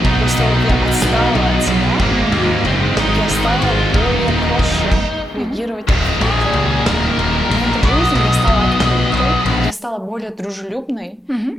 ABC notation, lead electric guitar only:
X:1
M:6/8
L:1/16
Q:3/8=62
K:Ebm
V:1 name="Lead electric guitar"
[^D^d]8- [Dd]2 z2 | [B,B]4 [=C=c]2 [Ee]3 [Gg] [Ff]2 | [Ee]8 z4 | z2 A4 B6 |
^d8- d2 z2 |]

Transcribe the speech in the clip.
после того, как я отстала от себя, mm. я стала более проще реагировать mm-hmm. на какие-то моменты в жизни я стала открытой, я стала более дружелюбной, угу.